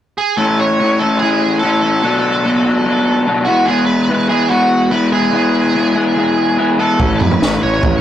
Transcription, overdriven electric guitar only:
0.37 0.99 A2 medium
0.37 0.78 E3 medium
0.37 0.80 A3 medium
0.37 0.80 C#4 medium
0.37 0.81 E4 medium
0.79 1.20 E3 medium
0.79 1.02 A3 medium
0.79 1.00 C#4 medium
0.79 0.99 E4 medium
1.01 1.21 A3 soft
1.01 1.22 C#4 medium
1.01 1.23 E4 medium
1.22 1.62 E3 medium
1.22 1.63 A3 medium
1.22 1.64 C#4 medium
1.22 1.64 E4 medium
1.63 2.02 A2 medium
1.63 2.03 E3 medium
1.63 1.84 A3 medium
1.63 1.83 C#4 medium
1.63 1.81 E4 medium
1.83 2.03 A3 medium
1.83 2.03 C#4 medium
1.83 2.02 E4 medium
2.04 2.65 B2 medium
2.04 2.44 F#3 medium
2.04 2.46 B3 medium
2.04 2.46 D4 medium
2.04 2.47 F#4 medium
2.44 2.85 F#3 medium
2.44 2.67 B3 medium
2.44 2.66 D4 medium
2.44 2.65 F#4 medium
2.65 2.86 B3 soft
2.65 2.87 D4 medium
2.65 2.88 F#4 medium
2.86 3.27 F#3 medium
2.86 3.27 B3 medium
2.86 3.27 D4 medium
2.86 3.29 F#4 medium
3.27 3.46 B2 medium
3.27 3.50 F#3 medium
3.27 3.48 B3 medium
3.27 3.47 D4 medium
3.27 3.47 F#4 medium
3.47 3.67 E3 medium
3.47 3.68 G#3 medium
3.47 3.69 B3 medium
3.47 3.70 E4 medium
3.67 4.09 E3 medium
3.67 4.10 G#3 medium
3.67 4.11 B3 medium
3.67 4.11 E4 medium
4.09 4.49 E3 medium
4.09 4.31 G#3 medium
4.09 4.30 B3 medium
4.09 4.29 E4 medium
4.29 4.50 G#3 medium
4.29 4.50 B3 medium
4.29 4.52 E4 medium
4.50 4.91 E3 medium
4.50 4.91 G#3 medium
4.50 4.92 B3 medium
4.50 4.93 E4 medium
4.91 5.32 E3 medium
4.91 5.14 G#3 medium
4.91 5.13 B3 medium
4.91 5.12 E4 loud
5.12 5.33 G#3 medium
5.12 5.33 B3 medium
5.12 5.34 E4 medium
5.32 5.74 E3 medium
5.32 5.75 G#3 medium
5.32 5.75 B3 loud
5.32 5.77 E4 medium
5.74 6.15 E3 medium
5.74 5.98 G#3 medium
5.74 5.95 B3 medium
5.74 5.95 E4 medium
5.96 6.16 G#3 medium
5.96 6.17 B3 medium
5.96 6.17 E4 medium
6.16 6.56 E3 medium
6.16 6.57 G#3 medium
6.16 6.58 B3 medium
6.16 6.58 E4 medium
6.58 6.98 E3 medium
6.58 6.79 G#3 medium
6.58 6.78 B3 medium
6.58 6.77 E4 medium
6.78 6.99 G#3 medium
6.78 6.99 B3 medium
6.78 6.98 E4 medium
6.98 7.61 A2 medium
6.98 7.39 E3 medium
6.98 7.41 A3 medium
6.98 7.41 C#4 medium
6.98 7.42 E4 medium
7.40 7.81 E3 medium
7.40 7.63 A3 medium
7.40 7.62 C#4 medium
7.40 7.60 E4 medium
7.61 7.82 A3 soft
7.61 7.83 C#4 medium
7.61 7.83 E4 medium
7.82 8.01 E3 medium
7.82 8.01 A3 medium
7.82 8.01 C#4 medium
7.82 8.01 E4 medium

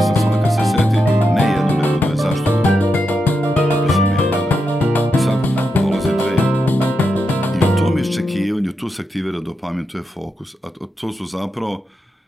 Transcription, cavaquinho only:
0.00 0.14 G#4 medium
0.00 0.14 C5 medium
0.00 0.13 D#5 medium
0.16 0.45 G4 medium
0.16 0.45 C5 medium
0.16 0.46 D#5 medium
0.16 0.47 A5 medium
0.46 0.59 G4 soft
0.46 0.60 C5 soft
0.46 0.60 D#5 medium
0.46 0.60 A5 soft
0.60 0.70 G4 medium
0.60 0.71 C5 medium
0.60 0.71 D#5 medium
0.60 0.71 A5 medium
0.95 1.07 C5 soft
0.95 1.08 D#5 soft
0.95 1.08 A5 soft
1.08 1.23 G4 medium
1.08 1.23 C5 medium
1.08 1.22 D#5 medium
1.08 1.21 A5 medium
1.22 1.39 C5 soft
1.22 1.38 D#5 soft
1.22 1.38 A5 soft
1.40 1.68 F#4 medium
1.40 1.69 A4 medium
1.40 1.70 C5 medium
1.40 1.71 D5 medium
1.69 1.83 F#4 soft
1.69 1.84 A4 medium
1.69 1.84 C5 medium
1.69 1.84 D5 medium
1.84 1.95 F#4 medium
1.84 1.95 A4 medium
1.84 1.95 C5 medium
1.84 1.95 D5 medium
2.19 2.32 A4 soft
2.19 2.33 C5 soft
2.19 2.33 D5 soft
2.32 2.47 F#4 soft
2.32 2.48 A4 soft
2.32 2.47 C5 medium
2.32 2.45 D5 soft
2.47 2.63 A4 medium
2.47 2.63 C5 medium
2.47 2.62 D5 medium
2.65 2.79 G4 medium
2.65 2.80 A#4 medium
2.65 2.80 D5 medium
2.65 2.80 F5 medium
2.81 2.94 A#4 soft
2.81 2.94 D5 soft
2.81 2.95 F5 soft
2.95 muted cavaquinho stroke soft
3.09 3.41 A#4 soft
3.09 3.40 D5 soft
3.09 3.40 F5 medium
3.43 3.56 A#4 soft
3.43 3.56 D5 soft
3.43 3.57 F5 soft
3.56 3.71 G4 soft
3.56 3.71 A#4 medium
3.56 3.70 D5 soft
3.56 3.69 F5 medium
3.70 3.87 A#4 soft
3.70 3.87 D5 medium
3.70 3.86 F5 medium
3.89 4.18 G4 medium
3.89 4.18 A#4 medium
3.89 4.18 D5 medium
3.89 4.19 F5 medium
4.19 muted cavaquinho stroke soft
4.32 4.49 A#4 medium
4.32 4.49 D5 medium
4.32 4.48 F5 medium
4.51 4.65 G4 soft
4.51 4.66 A#4 soft
4.51 4.66 D5 medium
4.51 4.66 F5 medium
4.67 4.80 A#4 soft
4.67 4.81 D5 soft
4.67 4.81 F5 soft
4.80 4.95 G4 medium
4.80 4.96 A#4 medium
4.80 4.95 D5 medium
4.80 4.94 F5 medium
4.95 5.12 A#4 soft
4.95 5.11 D5 soft
4.95 5.11 F5 soft
5.13 5.27 E4 medium
5.13 5.28 A#4 medium
5.13 5.28 C5 medium
5.13 5.28 E5 medium
5.29 5.42 A#4 soft
5.29 5.42 C5 soft
5.29 5.43 E5 medium
5.43 muted cavaquinho stroke soft
5.56 5.89 A#4 soft
5.56 5.88 C5 medium
5.56 5.88 E5 medium
5.91 6.04 A#4 soft
5.91 6.05 C5 soft
5.91 6.05 E5 soft
6.05 6.20 E4 soft
6.05 6.20 A#4 medium
6.05 6.18 C5 medium
6.05 6.17 E5 medium
6.19 6.36 A#4 medium
6.19 6.35 C5 medium
6.19 6.34 E5 medium
6.37 6.65 E4 medium
6.37 6.65 A#4 medium
6.37 6.66 C5 medium
6.37 6.66 E5 medium
6.66 muted cavaquinho stroke soft
6.80 6.97 A#4 medium
6.80 6.97 C5 medium
6.80 6.96 E5 medium
6.99 7.13 E4 medium
6.99 7.14 A#4 medium
6.99 7.14 C5 medium
6.99 7.14 E5 medium
7.15 7.28 A#4 soft
7.15 7.29 C5 soft
7.15 7.29 E5 medium
7.28 7.43 E4 medium
7.28 7.44 A#4 medium
7.28 7.43 C5 medium
7.28 7.41 E5 medium
7.43 7.60 A#4 soft
7.43 7.59 C5 soft
7.43 7.58 E5 medium
7.61 7.86 G4 medium
7.61 7.86 A#4 medium
7.61 7.87 D5 medium
7.61 7.87 F5 medium

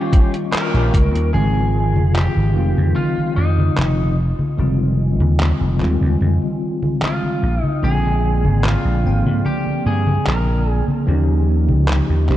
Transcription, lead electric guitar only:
0.52 1.30 A#4 loud
1.34 2.14 G#4 loud
2.15 2.99 G4 medium
2.96 3.36 F4 medium
3.36 4.14 D#4 medium
7.04 7.64 F4 medium
7.64 7.87 D#4 medium
7.84 8.67 G#4 medium
8.65 9.48 F4 medium
9.46 9.83 G4 medium
9.87 10.26 G#4 medium
10.27 10.71 A#4 medium
10.71 10.84 G#4 medium

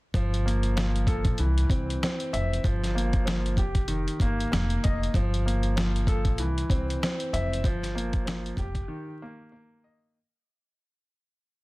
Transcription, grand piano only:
0.15 0.75 F3 loud
0.46 1.39 A#3 medium
0.76 1.39 F3 medium
1.08 1.39 A4 medium
1.39 2.64 E3 medium
1.70 2.02 C4 medium
2.04 2.65 C4 medium
2.33 2.64 E5 medium
2.64 3.24 F3 loud
2.95 3.58 A#3 medium
3.25 3.57 F3 medium
3.58 4.83 G4 medium
3.88 5.13 D#3 medium
4.22 4.50 A#3 medium
4.52 5.14 A#3 medium
4.84 5.15 D#5 medium
5.15 5.75 F3 loud
5.46 6.39 A#3 medium
5.77 6.39 F3 medium
6.08 6.39 A4 medium
6.39 7.64 E3 medium
6.70 7.02 C4 medium
7.04 7.65 C4 medium
7.33 7.64 E5 medium
7.65 8.24 F3 medium
7.95 8.58 A#3 medium
8.26 8.57 F3 medium
8.58 9.83 G4 medium
8.88 10.14 D#3 medium
9.22 9.50 A#3 medium
9.52 10.14 A#3 medium
9.84 10.15 D#5 medium

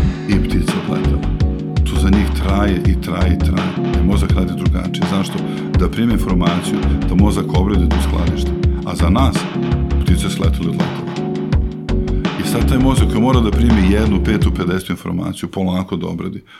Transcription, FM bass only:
0.32 0.44 F#1 loud
0.51 0.62 F#1 medium
1.04 1.16 C#2 medium
1.23 1.34 F#1 medium
1.95 2.75 C#2 medium
3.21 3.33 D#2 loud
3.40 3.51 D#2 medium
3.93 4.05 C#2 medium
4.12 4.23 C#2 medium
5.74 5.86 F#1 loud
6.10 6.22 F#1 loud
6.30 6.40 F#1 medium
6.83 6.95 C#2 medium
7.02 7.13 F#1 medium
7.74 8.53 C#2 medium
8.99 9.11 D#2 loud
9.18 9.29 D#2 medium
9.72 9.84 C#2 medium
9.91 10.02 C#2 medium
11.52 11.64 F#1 loud
11.89 12.01 F#1 loud
12.07 12.18 F#1 medium
12.61 12.73 C#2 medium
12.80 12.91 F#1 medium
13.52 14.31 C#2 medium

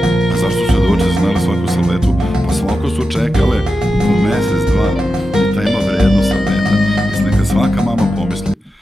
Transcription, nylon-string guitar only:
0.00 0.67 A#2 medium
0.00 0.30 F3 medium
0.00 0.30 D4 medium
0.35 0.80 F3 medium
0.35 0.81 D4 medium
0.70 1.33 F2 medium
0.87 1.15 F3 medium
0.87 1.15 A3 medium
0.87 1.15 D4 medium
1.17 1.63 F3 medium
1.17 1.63 D4 medium
1.37 2.00 A#2 medium
1.69 2.00 F3 medium
1.69 2.01 D4 medium
2.03 2.66 F2 medium
2.21 2.48 F3 medium
2.21 2.48 A3 medium
2.21 2.48 D4 medium
2.51 2.96 A#3 medium
2.51 2.96 D4 medium
2.51 2.96 G4 medium
2.70 3.32 D#3 medium
3.36 3.99 A#2 medium
3.36 3.78 A#3 soft
3.36 3.79 D4 soft
3.36 3.79 G4 medium
4.02 4.65 G#2 medium
4.02 4.21 F3 soft
4.02 4.21 C4 soft
4.02 4.22 D#4 medium
4.33 4.78 F3 medium
4.33 4.79 C4 medium
4.33 4.79 D#4 medium
4.68 5.31 D#3 medium
4.85 5.29 F3 medium
4.85 5.29 C4 medium
4.85 5.30 D#4 medium
5.34 5.97 G3 medium
5.34 5.78 C4 medium
5.34 5.78 D#4 medium
5.34 5.79 A#4 medium
5.81 6.10 C4 soft
5.81 6.10 D#4 soft
5.81 6.11 A#4 medium
6.00 6.46 G3 medium
6.18 6.45 C4 medium
6.18 6.45 D#4 medium
6.18 6.45 A#4 medium
6.47 7.09 G3 medium
6.47 7.10 C4 medium
6.47 7.10 D#4 medium
6.66 7.29 G#2 medium
7.13 7.43 G3 medium
7.13 7.43 C4 medium
7.13 7.43 D#4 medium
7.33 7.96 D#3 medium
7.50 7.94 G3 medium
7.50 7.94 C4 medium
7.50 7.95 D#4 medium
7.99 8.54 G2 medium
7.99 8.54 D#3 medium
7.99 8.54 A#3 medium
7.99 8.54 D4 medium

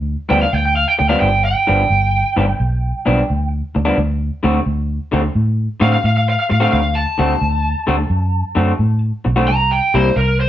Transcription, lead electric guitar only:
0.30 0.41 G5 medium
0.42 0.50 F5 medium
0.54 0.64 G5 medium
0.65 0.74 G5 medium
0.76 0.88 F5 medium
0.88 0.92 G5 medium
0.99 1.09 G5 medium
1.09 1.18 F5 medium
1.20 1.43 G5 medium
1.45 3.48 G5 medium
5.82 5.92 F5 loud
5.93 6.02 F5 medium
6.06 6.16 F5 medium
6.17 6.26 F5 medium
6.30 6.39 F5 loud
6.40 6.44 F5 medium
6.51 6.61 F5 medium
6.62 6.71 F5 medium
6.72 6.95 F5 medium
6.95 8.98 A5 medium
9.48 9.70 A#5 loud
9.71 9.94 G5 medium
9.95 10.17 C5 loud
10.17 10.39 A#4 medium
10.40 10.48 C5 medium

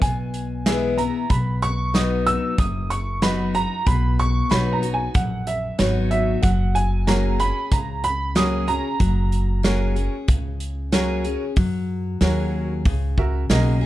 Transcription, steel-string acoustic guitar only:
0.02 1.24 B2 medium
0.66 0.97 E3 medium
0.66 0.97 G#3 medium
0.66 0.97 B3 medium
0.66 0.96 E4 loud
0.98 1.29 B3 soft
0.98 1.29 E4 soft
1.30 2.52 B2 medium
1.94 2.55 F#3 medium
1.94 2.56 B3 medium
1.94 2.56 D#4 medium
1.94 2.56 F#4 medium
2.58 3.80 F#2 medium
3.22 3.53 F#3 medium
3.22 3.54 B3 medium
3.22 3.54 D#4 medium
3.22 3.53 F#4 loud
3.54 3.86 D#4 soft
3.54 3.85 F#4 soft
3.86 5.09 B2 medium
4.50 4.81 F#3 medium
4.50 4.82 B3 medium
4.50 4.82 D#4 medium
4.50 4.81 F#4 medium
4.82 5.14 D#4 soft
4.82 5.13 F#4 medium
5.14 6.37 F#2 medium
5.79 6.40 F#3 medium
5.79 6.40 B3 medium
5.79 6.41 D#4 medium
5.79 6.41 F#4 loud
6.43 7.06 F#3 loud
7.07 7.38 F#3 medium
7.07 7.39 A#3 medium
7.07 7.39 C#4 medium
7.07 7.38 G#4 medium
7.40 7.71 C#4 soft
7.40 7.70 G#4 medium
7.72 8.94 C#3 medium
8.35 8.66 F#3 loud
8.35 8.67 A#3 medium
8.35 8.67 C#4 medium
8.35 8.66 G#4 medium
8.67 9.00 C#4 soft
8.67 8.99 G#4 medium
9.00 9.62 F#3 medium
9.63 9.95 F#3 medium
9.63 9.95 A#3 medium
9.63 9.96 C#4 medium
9.63 9.95 G#4 medium
9.96 10.28 C#4 soft
9.96 10.27 G#4 medium
10.28 11.50 C#3 medium
10.92 11.23 F#3 medium
10.92 11.24 A#3 medium
10.92 11.24 C#4 loud
10.92 11.23 G#4 loud
11.24 11.56 C#4 soft
11.24 11.55 G#4 medium
11.57 12.19 F#3 medium
12.21 12.82 F#3 medium
12.21 12.82 A#3 medium
12.21 12.83 C#4 medium
12.21 12.83 G#4 medium
12.85 13.86 C#3 medium
13.49 13.80 F#3 medium
13.49 13.81 A#3 medium
13.49 13.81 C#4 loud
13.49 13.80 G#4 loud
13.81 13.86 G#4 medium

